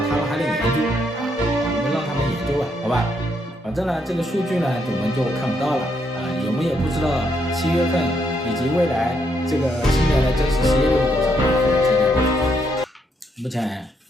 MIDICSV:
0, 0, Header, 1, 14, 480
1, 0, Start_track
1, 0, Key_signature, -3, "minor"
1, 0, Tempo, 512821
1, 575, Time_signature, 6, 3, 24, 8
1, 12018, End_track
2, 0, Start_track
2, 0, Title_t, "Trumpet"
2, 0, Program_c, 0, 56
2, 9213, Note_on_c, 0, 75, 70
2, 12018, Note_off_c, 0, 75, 0
2, 12018, End_track
3, 0, Start_track
3, 0, Title_t, "French horn section"
3, 0, Program_c, 1, 60
3, 0, Note_on_c, 1, 68, 53
3, 0, Note_on_c, 1, 72, 53
3, 433, Note_off_c, 1, 68, 0
3, 433, Note_off_c, 1, 72, 0
3, 592, Note_on_c, 1, 74, 60
3, 593, Note_on_c, 1, 70, 59
3, 3186, Note_off_c, 1, 70, 0
3, 3186, Note_off_c, 1, 74, 0
3, 3454, Note_on_c, 1, 60, 39
3, 3454, Note_on_c, 1, 72, 39
3, 6297, Note_off_c, 1, 60, 0
3, 6297, Note_off_c, 1, 72, 0
3, 6323, Note_on_c, 1, 68, 57
3, 6329, Note_on_c, 1, 60, 57
3, 8931, Note_off_c, 1, 68, 0
3, 8934, Note_off_c, 1, 60, 0
3, 9205, Note_on_c, 1, 67, 78
3, 9656, Note_off_c, 1, 67, 0
3, 9681, Note_on_c, 1, 70, 81
3, 9927, Note_on_c, 1, 72, 78
3, 9928, Note_off_c, 1, 70, 0
3, 10408, Note_on_c, 1, 74, 80
3, 10411, Note_off_c, 1, 72, 0
3, 10651, Note_off_c, 1, 74, 0
3, 10653, Note_on_c, 1, 72, 93
3, 11361, Note_on_c, 1, 67, 86
3, 11374, Note_off_c, 1, 72, 0
3, 11848, Note_off_c, 1, 67, 0
3, 11848, Note_on_c, 1, 72, 92
3, 12018, Note_off_c, 1, 72, 0
3, 12018, End_track
4, 0, Start_track
4, 0, Title_t, "Woodwind section"
4, 0, Program_c, 2, 71
4, 9215, Note_on_c, 2, 75, 72
4, 9219, Note_on_c, 2, 67, 74
4, 9219, Note_on_c, 2, 72, 75
4, 9222, Note_on_c, 2, 60, 74
4, 12018, Note_off_c, 2, 60, 0
4, 12018, Note_off_c, 2, 67, 0
4, 12018, Note_off_c, 2, 72, 0
4, 12018, Note_off_c, 2, 75, 0
4, 12018, End_track
5, 0, Start_track
5, 0, Title_t, "Violin section"
5, 0, Program_c, 3, 48
5, 0, Note_on_c, 3, 75, 59
5, 539, Note_off_c, 3, 75, 0
5, 586, Note_on_c, 3, 74, 63
5, 3235, Note_off_c, 3, 74, 0
5, 3453, Note_on_c, 3, 75, 35
5, 6296, Note_off_c, 3, 75, 0
5, 6338, Note_on_c, 3, 77, 53
5, 9029, Note_off_c, 3, 77, 0
5, 9219, Note_on_c, 3, 63, 74
5, 9663, Note_off_c, 3, 63, 0
5, 9700, Note_on_c, 3, 67, 72
5, 9930, Note_off_c, 3, 67, 0
5, 9941, Note_on_c, 3, 67, 66
5, 10408, Note_off_c, 3, 67, 0
5, 10419, Note_on_c, 3, 70, 75
5, 10652, Note_off_c, 3, 70, 0
5, 10655, Note_on_c, 3, 67, 76
5, 11374, Note_off_c, 3, 67, 0
5, 11374, Note_on_c, 3, 63, 72
5, 11849, Note_on_c, 3, 68, 72
5, 11854, Note_off_c, 3, 63, 0
5, 12018, Note_off_c, 3, 68, 0
5, 12018, End_track
6, 0, Start_track
6, 0, Title_t, "Violin section"
6, 0, Program_c, 4, 48
6, 103, Note_on_c, 4, 63, 54
6, 178, Note_off_c, 4, 63, 0
6, 580, Note_on_c, 4, 70, 57
6, 801, Note_off_c, 4, 70, 0
6, 812, Note_on_c, 4, 62, 49
6, 887, Note_off_c, 4, 62, 0
6, 1290, Note_on_c, 4, 70, 60
6, 1515, Note_off_c, 4, 70, 0
6, 1533, Note_on_c, 4, 62, 45
6, 1608, Note_off_c, 4, 62, 0
6, 2018, Note_on_c, 4, 70, 45
6, 2240, Note_off_c, 4, 70, 0
6, 2269, Note_on_c, 4, 62, 35
6, 2344, Note_off_c, 4, 62, 0
6, 2745, Note_on_c, 4, 70, 43
6, 2963, Note_off_c, 4, 70, 0
6, 2984, Note_on_c, 4, 62, 40
6, 3059, Note_off_c, 4, 62, 0
6, 3455, Note_on_c, 4, 67, 34
6, 6297, Note_off_c, 4, 67, 0
6, 6329, Note_on_c, 4, 68, 48
6, 8987, Note_off_c, 4, 68, 0
6, 9213, Note_on_c, 4, 63, 64
6, 9897, Note_off_c, 4, 63, 0
6, 9929, Note_on_c, 4, 67, 65
6, 10637, Note_off_c, 4, 67, 0
6, 10654, Note_on_c, 4, 65, 70
6, 11365, Note_on_c, 4, 63, 68
6, 11374, Note_off_c, 4, 65, 0
6, 12018, Note_off_c, 4, 63, 0
6, 12018, End_track
7, 0, Start_track
7, 0, Title_t, "Viola section"
7, 0, Program_c, 5, 48
7, 102, Note_on_c, 5, 68, 61
7, 177, Note_off_c, 5, 68, 0
7, 585, Note_on_c, 5, 65, 71
7, 803, Note_off_c, 5, 65, 0
7, 828, Note_on_c, 5, 65, 47
7, 902, Note_off_c, 5, 65, 0
7, 1301, Note_on_c, 5, 65, 57
7, 1521, Note_off_c, 5, 65, 0
7, 1541, Note_on_c, 5, 65, 39
7, 1616, Note_off_c, 5, 65, 0
7, 2021, Note_on_c, 5, 65, 49
7, 2241, Note_off_c, 5, 65, 0
7, 2263, Note_on_c, 5, 65, 36
7, 2338, Note_off_c, 5, 65, 0
7, 2742, Note_on_c, 5, 65, 50
7, 2962, Note_off_c, 5, 65, 0
7, 2982, Note_on_c, 5, 65, 39
7, 3057, Note_off_c, 5, 65, 0
7, 3460, Note_on_c, 5, 60, 35
7, 6300, Note_off_c, 5, 60, 0
7, 6339, Note_on_c, 5, 60, 52
7, 8992, Note_off_c, 5, 60, 0
7, 9211, Note_on_c, 5, 60, 67
7, 9214, Note_on_c, 5, 51, 65
7, 9436, Note_off_c, 5, 60, 0
7, 9437, Note_off_c, 5, 51, 0
7, 9465, Note_on_c, 5, 48, 49
7, 9465, Note_on_c, 5, 51, 48
7, 9540, Note_off_c, 5, 48, 0
7, 9540, Note_off_c, 5, 51, 0
7, 9938, Note_on_c, 5, 60, 60
7, 9943, Note_on_c, 5, 51, 67
7, 10160, Note_off_c, 5, 60, 0
7, 10162, Note_off_c, 5, 51, 0
7, 10182, Note_on_c, 5, 48, 53
7, 10184, Note_on_c, 5, 51, 53
7, 10257, Note_off_c, 5, 48, 0
7, 10259, Note_off_c, 5, 51, 0
7, 10655, Note_on_c, 5, 51, 68
7, 10655, Note_on_c, 5, 60, 79
7, 10878, Note_off_c, 5, 51, 0
7, 10878, Note_off_c, 5, 60, 0
7, 10904, Note_on_c, 5, 51, 52
7, 10909, Note_on_c, 5, 48, 50
7, 10979, Note_off_c, 5, 51, 0
7, 10984, Note_off_c, 5, 48, 0
7, 11385, Note_on_c, 5, 60, 79
7, 11386, Note_on_c, 5, 51, 79
7, 11603, Note_off_c, 5, 60, 0
7, 11604, Note_off_c, 5, 51, 0
7, 11621, Note_on_c, 5, 51, 53
7, 11623, Note_on_c, 5, 48, 55
7, 11696, Note_off_c, 5, 51, 0
7, 11698, Note_off_c, 5, 48, 0
7, 12018, End_track
8, 0, Start_track
8, 0, Title_t, "Trombone section"
8, 0, Program_c, 6, 61
8, 9217, Note_on_c, 6, 48, 67
8, 9220, Note_on_c, 6, 60, 64
8, 12018, Note_off_c, 6, 48, 0
8, 12018, Note_off_c, 6, 60, 0
8, 12018, End_track
9, 0, Start_track
9, 0, Title_t, "Timpani"
9, 0, Program_c, 7, 47
9, 9221, Note_on_c, 7, 48, 85
9, 9900, Note_off_c, 7, 48, 0
9, 12018, End_track
10, 0, Start_track
10, 0, Title_t, "Cello section"
10, 0, Program_c, 8, 48
10, 0, Note_on_c, 8, 62, 75
10, 338, Note_off_c, 8, 62, 0
10, 340, Note_on_c, 8, 63, 84
10, 572, Note_off_c, 8, 63, 0
10, 586, Note_on_c, 8, 58, 83
10, 1060, Note_off_c, 8, 58, 0
10, 1062, Note_on_c, 8, 60, 67
10, 1293, Note_off_c, 8, 60, 0
10, 1297, Note_on_c, 8, 62, 73
10, 1766, Note_off_c, 8, 62, 0
10, 1782, Note_on_c, 8, 55, 62
10, 2017, Note_on_c, 8, 53, 53
10, 2018, Note_off_c, 8, 55, 0
10, 3216, Note_off_c, 8, 53, 0
10, 3458, Note_on_c, 8, 36, 37
10, 6299, Note_off_c, 8, 36, 0
10, 6336, Note_on_c, 8, 41, 55
10, 8991, Note_off_c, 8, 41, 0
10, 9213, Note_on_c, 8, 36, 68
10, 9288, Note_off_c, 8, 36, 0
10, 9452, Note_on_c, 8, 36, 55
10, 9527, Note_off_c, 8, 36, 0
10, 9927, Note_on_c, 8, 36, 67
10, 10002, Note_off_c, 8, 36, 0
10, 10177, Note_on_c, 8, 36, 51
10, 10252, Note_off_c, 8, 36, 0
10, 10647, Note_on_c, 8, 36, 77
10, 10722, Note_off_c, 8, 36, 0
10, 10898, Note_on_c, 8, 36, 55
10, 10973, Note_off_c, 8, 36, 0
10, 11378, Note_on_c, 8, 36, 71
10, 11453, Note_off_c, 8, 36, 0
10, 11613, Note_on_c, 8, 36, 50
10, 11688, Note_off_c, 8, 36, 0
10, 12018, End_track
11, 0, Start_track
11, 0, Title_t, "Double bass section"
11, 0, Program_c, 10, 48
11, 98, Note_on_c, 10, 32, 50
11, 173, Note_off_c, 10, 32, 0
11, 578, Note_on_c, 10, 34, 71
11, 653, Note_off_c, 10, 34, 0
11, 823, Note_on_c, 10, 34, 49
11, 898, Note_off_c, 10, 34, 0
11, 1302, Note_on_c, 10, 34, 65
11, 1377, Note_off_c, 10, 34, 0
11, 1544, Note_on_c, 10, 34, 44
11, 1618, Note_off_c, 10, 34, 0
11, 2022, Note_on_c, 10, 34, 57
11, 2096, Note_off_c, 10, 34, 0
11, 2267, Note_on_c, 10, 34, 37
11, 2342, Note_off_c, 10, 34, 0
11, 2745, Note_on_c, 10, 34, 54
11, 2820, Note_off_c, 10, 34, 0
11, 2978, Note_on_c, 10, 34, 33
11, 3052, Note_off_c, 10, 34, 0
11, 3460, Note_on_c, 10, 36, 34
11, 3904, Note_off_c, 10, 36, 0
11, 6340, Note_on_c, 10, 29, 51
11, 6784, Note_off_c, 10, 29, 0
11, 9214, Note_on_c, 10, 36, 68
11, 9289, Note_off_c, 10, 36, 0
11, 9458, Note_on_c, 10, 36, 52
11, 9533, Note_off_c, 10, 36, 0
11, 9938, Note_on_c, 10, 36, 73
11, 10013, Note_off_c, 10, 36, 0
11, 10174, Note_on_c, 10, 36, 50
11, 10249, Note_off_c, 10, 36, 0
11, 10656, Note_on_c, 10, 36, 69
11, 10731, Note_off_c, 10, 36, 0
11, 10900, Note_on_c, 10, 36, 48
11, 10975, Note_off_c, 10, 36, 0
11, 11376, Note_on_c, 10, 36, 83
11, 11451, Note_off_c, 10, 36, 0
11, 11611, Note_on_c, 10, 36, 52
11, 11686, Note_off_c, 10, 36, 0
11, 12018, End_track
12, 0, Start_track
12, 0, Title_t, "Cymbal swell"
12, 0, Program_c, 11, 119
12, 7774, Note_on_c, 11, 60, 36
12, 9214, Note_off_c, 11, 60, 0
12, 12018, End_track
13, 0, Start_track
13, 0, Title_t, "Sub drop"
13, 0, Program_c, 12, 103
13, 9213, Note_on_c, 12, 60, 71
13, 10653, Note_off_c, 12, 60, 0
13, 12018, End_track
14, 0, Start_track
14, 0, Title_t, "Drums"
14, 9214, Note_on_c, 9, 35, 76
14, 9214, Note_on_c, 9, 49, 71
14, 9308, Note_off_c, 9, 35, 0
14, 9308, Note_off_c, 9, 49, 0
14, 12018, End_track
0, 0, End_of_file